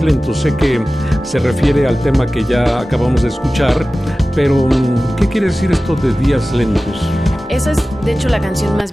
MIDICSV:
0, 0, Header, 1, 4, 480
1, 0, Start_track
1, 0, Key_signature, -1, "minor"
1, 0, Tempo, 511945
1, 88, Time_signature, 4, 2, 24, 8
1, 8257, End_track
2, 0, Start_track
2, 0, Title_t, "Tonewheel organ"
2, 0, Program_c, 0, 16
2, 0, Note_on_c, 0, 53, 69
2, 0, Note_on_c, 0, 60, 57
2, 0, Note_on_c, 0, 62, 60
2, 0, Note_on_c, 0, 69, 68
2, 1739, Note_off_c, 0, 60, 0
2, 1784, Note_on_c, 0, 58, 58
2, 3897, Note_off_c, 0, 62, 0
2, 3918, Note_off_c, 0, 58, 0
2, 3938, Note_on_c, 0, 60, 53
2, 3941, Note_on_c, 0, 64, 55
2, 5817, Note_off_c, 0, 69, 0
2, 5818, Note_off_c, 0, 53, 0
2, 5860, Note_on_c, 0, 69, 64
2, 5863, Note_on_c, 0, 55, 64
2, 7500, Note_off_c, 0, 64, 0
2, 7520, Note_off_c, 0, 55, 0
2, 7536, Note_on_c, 0, 53, 68
2, 7543, Note_on_c, 0, 62, 59
2, 8257, Note_off_c, 0, 53, 0
2, 8257, Note_off_c, 0, 60, 0
2, 8257, Note_off_c, 0, 62, 0
2, 8257, Note_off_c, 0, 69, 0
2, 8257, End_track
3, 0, Start_track
3, 0, Title_t, "Fingered electric bass"
3, 0, Program_c, 1, 33
3, 0, Note_on_c, 1, 38, 88
3, 235, Note_off_c, 1, 38, 0
3, 322, Note_on_c, 1, 38, 90
3, 518, Note_off_c, 1, 38, 0
3, 805, Note_on_c, 1, 38, 82
3, 1097, Note_off_c, 1, 38, 0
3, 1289, Note_on_c, 1, 41, 69
3, 1483, Note_off_c, 1, 41, 0
3, 1531, Note_on_c, 1, 33, 91
3, 1724, Note_off_c, 1, 33, 0
3, 1776, Note_on_c, 1, 34, 86
3, 1967, Note_off_c, 1, 34, 0
3, 2010, Note_on_c, 1, 34, 97
3, 2203, Note_off_c, 1, 34, 0
3, 2250, Note_on_c, 1, 34, 81
3, 2444, Note_off_c, 1, 34, 0
3, 2732, Note_on_c, 1, 38, 80
3, 3022, Note_off_c, 1, 38, 0
3, 3218, Note_on_c, 1, 36, 78
3, 3409, Note_off_c, 1, 36, 0
3, 3457, Note_on_c, 1, 34, 89
3, 3648, Note_off_c, 1, 34, 0
3, 3693, Note_on_c, 1, 31, 84
3, 3886, Note_off_c, 1, 31, 0
3, 3933, Note_on_c, 1, 29, 99
3, 4126, Note_off_c, 1, 29, 0
3, 4170, Note_on_c, 1, 29, 75
3, 4364, Note_off_c, 1, 29, 0
3, 4654, Note_on_c, 1, 33, 82
3, 4943, Note_off_c, 1, 33, 0
3, 5128, Note_on_c, 1, 28, 82
3, 5323, Note_off_c, 1, 28, 0
3, 5372, Note_on_c, 1, 29, 97
3, 5565, Note_off_c, 1, 29, 0
3, 5610, Note_on_c, 1, 31, 77
3, 5804, Note_off_c, 1, 31, 0
3, 5855, Note_on_c, 1, 33, 103
3, 6047, Note_off_c, 1, 33, 0
3, 6093, Note_on_c, 1, 33, 76
3, 6286, Note_off_c, 1, 33, 0
3, 6575, Note_on_c, 1, 40, 83
3, 6863, Note_off_c, 1, 40, 0
3, 7049, Note_on_c, 1, 38, 74
3, 7291, Note_off_c, 1, 38, 0
3, 7291, Note_on_c, 1, 36, 94
3, 7484, Note_off_c, 1, 36, 0
3, 7531, Note_on_c, 1, 38, 88
3, 7917, Note_off_c, 1, 38, 0
3, 8011, Note_on_c, 1, 38, 83
3, 8204, Note_off_c, 1, 38, 0
3, 8257, End_track
4, 0, Start_track
4, 0, Title_t, "Drums"
4, 88, Note_on_c, 9, 42, 56
4, 89, Note_on_c, 9, 36, 111
4, 91, Note_on_c, 9, 62, 38
4, 91, Note_on_c, 9, 64, 82
4, 182, Note_off_c, 9, 42, 0
4, 183, Note_off_c, 9, 36, 0
4, 184, Note_off_c, 9, 62, 0
4, 184, Note_off_c, 9, 64, 0
4, 213, Note_on_c, 9, 42, 46
4, 307, Note_off_c, 9, 42, 0
4, 325, Note_on_c, 9, 46, 66
4, 338, Note_on_c, 9, 62, 33
4, 419, Note_off_c, 9, 46, 0
4, 432, Note_off_c, 9, 62, 0
4, 454, Note_on_c, 9, 63, 83
4, 456, Note_on_c, 9, 42, 42
4, 547, Note_off_c, 9, 63, 0
4, 550, Note_off_c, 9, 42, 0
4, 570, Note_on_c, 9, 62, 36
4, 572, Note_on_c, 9, 36, 88
4, 579, Note_on_c, 9, 38, 97
4, 664, Note_off_c, 9, 62, 0
4, 665, Note_off_c, 9, 36, 0
4, 673, Note_off_c, 9, 38, 0
4, 686, Note_on_c, 9, 63, 81
4, 691, Note_on_c, 9, 42, 44
4, 780, Note_off_c, 9, 63, 0
4, 785, Note_off_c, 9, 42, 0
4, 806, Note_on_c, 9, 46, 71
4, 899, Note_off_c, 9, 46, 0
4, 931, Note_on_c, 9, 63, 52
4, 935, Note_on_c, 9, 42, 44
4, 1025, Note_off_c, 9, 63, 0
4, 1028, Note_off_c, 9, 42, 0
4, 1044, Note_on_c, 9, 42, 70
4, 1048, Note_on_c, 9, 36, 103
4, 1055, Note_on_c, 9, 62, 40
4, 1055, Note_on_c, 9, 63, 87
4, 1138, Note_off_c, 9, 42, 0
4, 1141, Note_off_c, 9, 36, 0
4, 1149, Note_off_c, 9, 62, 0
4, 1149, Note_off_c, 9, 63, 0
4, 1167, Note_on_c, 9, 42, 55
4, 1261, Note_off_c, 9, 42, 0
4, 1289, Note_on_c, 9, 62, 35
4, 1295, Note_on_c, 9, 46, 77
4, 1382, Note_off_c, 9, 62, 0
4, 1389, Note_off_c, 9, 46, 0
4, 1413, Note_on_c, 9, 42, 41
4, 1422, Note_on_c, 9, 63, 64
4, 1507, Note_off_c, 9, 42, 0
4, 1516, Note_off_c, 9, 63, 0
4, 1530, Note_on_c, 9, 36, 107
4, 1530, Note_on_c, 9, 38, 92
4, 1623, Note_off_c, 9, 38, 0
4, 1624, Note_off_c, 9, 36, 0
4, 1649, Note_on_c, 9, 42, 41
4, 1657, Note_on_c, 9, 63, 71
4, 1742, Note_off_c, 9, 42, 0
4, 1751, Note_off_c, 9, 63, 0
4, 1768, Note_on_c, 9, 46, 51
4, 1769, Note_on_c, 9, 64, 77
4, 1862, Note_off_c, 9, 46, 0
4, 1863, Note_off_c, 9, 64, 0
4, 1883, Note_on_c, 9, 42, 45
4, 1897, Note_on_c, 9, 64, 63
4, 1977, Note_off_c, 9, 42, 0
4, 1990, Note_off_c, 9, 64, 0
4, 2010, Note_on_c, 9, 42, 60
4, 2011, Note_on_c, 9, 36, 105
4, 2015, Note_on_c, 9, 62, 35
4, 2015, Note_on_c, 9, 64, 80
4, 2104, Note_off_c, 9, 42, 0
4, 2105, Note_off_c, 9, 36, 0
4, 2108, Note_off_c, 9, 62, 0
4, 2108, Note_off_c, 9, 64, 0
4, 2131, Note_on_c, 9, 42, 41
4, 2225, Note_off_c, 9, 42, 0
4, 2245, Note_on_c, 9, 46, 68
4, 2261, Note_on_c, 9, 62, 35
4, 2339, Note_off_c, 9, 46, 0
4, 2354, Note_off_c, 9, 62, 0
4, 2374, Note_on_c, 9, 42, 48
4, 2378, Note_on_c, 9, 63, 85
4, 2467, Note_off_c, 9, 42, 0
4, 2472, Note_off_c, 9, 63, 0
4, 2492, Note_on_c, 9, 36, 96
4, 2494, Note_on_c, 9, 38, 104
4, 2585, Note_off_c, 9, 36, 0
4, 2588, Note_off_c, 9, 38, 0
4, 2610, Note_on_c, 9, 63, 83
4, 2617, Note_on_c, 9, 42, 48
4, 2704, Note_off_c, 9, 63, 0
4, 2711, Note_off_c, 9, 42, 0
4, 2728, Note_on_c, 9, 46, 64
4, 2822, Note_off_c, 9, 46, 0
4, 2846, Note_on_c, 9, 63, 57
4, 2857, Note_on_c, 9, 42, 48
4, 2940, Note_off_c, 9, 63, 0
4, 2951, Note_off_c, 9, 42, 0
4, 2972, Note_on_c, 9, 36, 107
4, 2973, Note_on_c, 9, 42, 74
4, 2976, Note_on_c, 9, 62, 36
4, 2976, Note_on_c, 9, 63, 79
4, 3066, Note_off_c, 9, 36, 0
4, 3066, Note_off_c, 9, 42, 0
4, 3070, Note_off_c, 9, 62, 0
4, 3070, Note_off_c, 9, 63, 0
4, 3094, Note_on_c, 9, 42, 49
4, 3188, Note_off_c, 9, 42, 0
4, 3208, Note_on_c, 9, 62, 33
4, 3223, Note_on_c, 9, 46, 76
4, 3302, Note_off_c, 9, 62, 0
4, 3317, Note_off_c, 9, 46, 0
4, 3338, Note_on_c, 9, 63, 69
4, 3345, Note_on_c, 9, 42, 40
4, 3432, Note_off_c, 9, 63, 0
4, 3438, Note_off_c, 9, 42, 0
4, 3455, Note_on_c, 9, 36, 106
4, 3458, Note_on_c, 9, 38, 92
4, 3549, Note_off_c, 9, 36, 0
4, 3552, Note_off_c, 9, 38, 0
4, 3578, Note_on_c, 9, 42, 47
4, 3582, Note_on_c, 9, 63, 70
4, 3671, Note_off_c, 9, 42, 0
4, 3675, Note_off_c, 9, 63, 0
4, 3689, Note_on_c, 9, 62, 37
4, 3689, Note_on_c, 9, 64, 82
4, 3696, Note_on_c, 9, 46, 48
4, 3783, Note_off_c, 9, 62, 0
4, 3783, Note_off_c, 9, 64, 0
4, 3790, Note_off_c, 9, 46, 0
4, 3812, Note_on_c, 9, 42, 48
4, 3815, Note_on_c, 9, 64, 77
4, 3906, Note_off_c, 9, 42, 0
4, 3909, Note_off_c, 9, 64, 0
4, 3931, Note_on_c, 9, 42, 56
4, 3933, Note_on_c, 9, 36, 109
4, 3939, Note_on_c, 9, 62, 35
4, 3939, Note_on_c, 9, 64, 73
4, 4025, Note_off_c, 9, 42, 0
4, 4027, Note_off_c, 9, 36, 0
4, 4033, Note_off_c, 9, 62, 0
4, 4033, Note_off_c, 9, 64, 0
4, 4056, Note_on_c, 9, 42, 49
4, 4150, Note_off_c, 9, 42, 0
4, 4169, Note_on_c, 9, 46, 67
4, 4178, Note_on_c, 9, 62, 34
4, 4262, Note_off_c, 9, 46, 0
4, 4271, Note_off_c, 9, 62, 0
4, 4294, Note_on_c, 9, 63, 89
4, 4302, Note_on_c, 9, 42, 52
4, 4388, Note_off_c, 9, 63, 0
4, 4396, Note_off_c, 9, 42, 0
4, 4414, Note_on_c, 9, 36, 88
4, 4416, Note_on_c, 9, 38, 92
4, 4508, Note_off_c, 9, 36, 0
4, 4510, Note_off_c, 9, 38, 0
4, 4527, Note_on_c, 9, 63, 77
4, 4536, Note_on_c, 9, 42, 46
4, 4621, Note_off_c, 9, 63, 0
4, 4629, Note_off_c, 9, 42, 0
4, 4650, Note_on_c, 9, 46, 63
4, 4744, Note_off_c, 9, 46, 0
4, 4770, Note_on_c, 9, 63, 59
4, 4776, Note_on_c, 9, 42, 45
4, 4864, Note_off_c, 9, 63, 0
4, 4870, Note_off_c, 9, 42, 0
4, 4886, Note_on_c, 9, 42, 69
4, 4891, Note_on_c, 9, 36, 116
4, 4897, Note_on_c, 9, 63, 84
4, 4980, Note_off_c, 9, 42, 0
4, 4984, Note_off_c, 9, 36, 0
4, 4991, Note_off_c, 9, 63, 0
4, 5010, Note_on_c, 9, 42, 57
4, 5104, Note_off_c, 9, 42, 0
4, 5127, Note_on_c, 9, 62, 30
4, 5139, Note_on_c, 9, 46, 77
4, 5221, Note_off_c, 9, 62, 0
4, 5232, Note_off_c, 9, 46, 0
4, 5250, Note_on_c, 9, 63, 71
4, 5256, Note_on_c, 9, 42, 38
4, 5344, Note_off_c, 9, 63, 0
4, 5350, Note_off_c, 9, 42, 0
4, 5370, Note_on_c, 9, 62, 38
4, 5372, Note_on_c, 9, 38, 104
4, 5373, Note_on_c, 9, 36, 103
4, 5464, Note_off_c, 9, 62, 0
4, 5466, Note_off_c, 9, 38, 0
4, 5467, Note_off_c, 9, 36, 0
4, 5492, Note_on_c, 9, 63, 69
4, 5494, Note_on_c, 9, 42, 45
4, 5586, Note_off_c, 9, 63, 0
4, 5588, Note_off_c, 9, 42, 0
4, 5602, Note_on_c, 9, 62, 35
4, 5602, Note_on_c, 9, 64, 83
4, 5616, Note_on_c, 9, 46, 48
4, 5695, Note_off_c, 9, 62, 0
4, 5695, Note_off_c, 9, 64, 0
4, 5709, Note_off_c, 9, 46, 0
4, 5726, Note_on_c, 9, 64, 69
4, 5734, Note_on_c, 9, 42, 48
4, 5820, Note_off_c, 9, 64, 0
4, 5828, Note_off_c, 9, 42, 0
4, 5846, Note_on_c, 9, 64, 71
4, 5853, Note_on_c, 9, 42, 60
4, 5855, Note_on_c, 9, 36, 113
4, 5939, Note_off_c, 9, 64, 0
4, 5947, Note_off_c, 9, 42, 0
4, 5949, Note_off_c, 9, 36, 0
4, 5977, Note_on_c, 9, 42, 42
4, 6071, Note_off_c, 9, 42, 0
4, 6086, Note_on_c, 9, 46, 65
4, 6088, Note_on_c, 9, 62, 37
4, 6179, Note_off_c, 9, 46, 0
4, 6182, Note_off_c, 9, 62, 0
4, 6210, Note_on_c, 9, 63, 80
4, 6216, Note_on_c, 9, 42, 44
4, 6304, Note_off_c, 9, 63, 0
4, 6310, Note_off_c, 9, 42, 0
4, 6329, Note_on_c, 9, 62, 34
4, 6333, Note_on_c, 9, 36, 91
4, 6337, Note_on_c, 9, 38, 94
4, 6423, Note_off_c, 9, 62, 0
4, 6427, Note_off_c, 9, 36, 0
4, 6431, Note_off_c, 9, 38, 0
4, 6448, Note_on_c, 9, 42, 43
4, 6449, Note_on_c, 9, 63, 78
4, 6542, Note_off_c, 9, 42, 0
4, 6543, Note_off_c, 9, 63, 0
4, 6567, Note_on_c, 9, 46, 65
4, 6661, Note_off_c, 9, 46, 0
4, 6690, Note_on_c, 9, 63, 61
4, 6697, Note_on_c, 9, 42, 44
4, 6783, Note_off_c, 9, 63, 0
4, 6791, Note_off_c, 9, 42, 0
4, 6803, Note_on_c, 9, 42, 65
4, 6808, Note_on_c, 9, 36, 115
4, 6814, Note_on_c, 9, 63, 85
4, 6896, Note_off_c, 9, 42, 0
4, 6902, Note_off_c, 9, 36, 0
4, 6907, Note_off_c, 9, 63, 0
4, 6923, Note_on_c, 9, 42, 59
4, 7017, Note_off_c, 9, 42, 0
4, 7048, Note_on_c, 9, 62, 32
4, 7059, Note_on_c, 9, 46, 65
4, 7142, Note_off_c, 9, 62, 0
4, 7153, Note_off_c, 9, 46, 0
4, 7175, Note_on_c, 9, 42, 41
4, 7179, Note_on_c, 9, 63, 71
4, 7268, Note_off_c, 9, 42, 0
4, 7272, Note_off_c, 9, 63, 0
4, 7290, Note_on_c, 9, 38, 92
4, 7291, Note_on_c, 9, 36, 118
4, 7384, Note_off_c, 9, 38, 0
4, 7385, Note_off_c, 9, 36, 0
4, 7413, Note_on_c, 9, 42, 41
4, 7422, Note_on_c, 9, 63, 67
4, 7507, Note_off_c, 9, 42, 0
4, 7516, Note_off_c, 9, 63, 0
4, 7524, Note_on_c, 9, 62, 39
4, 7524, Note_on_c, 9, 64, 74
4, 7535, Note_on_c, 9, 46, 44
4, 7618, Note_off_c, 9, 62, 0
4, 7618, Note_off_c, 9, 64, 0
4, 7629, Note_off_c, 9, 46, 0
4, 7649, Note_on_c, 9, 42, 53
4, 7651, Note_on_c, 9, 64, 68
4, 7743, Note_off_c, 9, 42, 0
4, 7745, Note_off_c, 9, 64, 0
4, 7771, Note_on_c, 9, 36, 105
4, 7772, Note_on_c, 9, 42, 64
4, 7773, Note_on_c, 9, 64, 77
4, 7865, Note_off_c, 9, 36, 0
4, 7866, Note_off_c, 9, 42, 0
4, 7867, Note_off_c, 9, 64, 0
4, 7894, Note_on_c, 9, 42, 44
4, 7987, Note_off_c, 9, 42, 0
4, 8008, Note_on_c, 9, 46, 67
4, 8017, Note_on_c, 9, 62, 32
4, 8102, Note_off_c, 9, 46, 0
4, 8111, Note_off_c, 9, 62, 0
4, 8132, Note_on_c, 9, 42, 48
4, 8136, Note_on_c, 9, 63, 82
4, 8225, Note_off_c, 9, 42, 0
4, 8230, Note_off_c, 9, 63, 0
4, 8257, End_track
0, 0, End_of_file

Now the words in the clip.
Lentos? Sé que se refiere al tema que ya acabamos de escuchar, pero mm, ¿qué quiere decir esto de Días Lentos? Esa es, de hecho, la canción más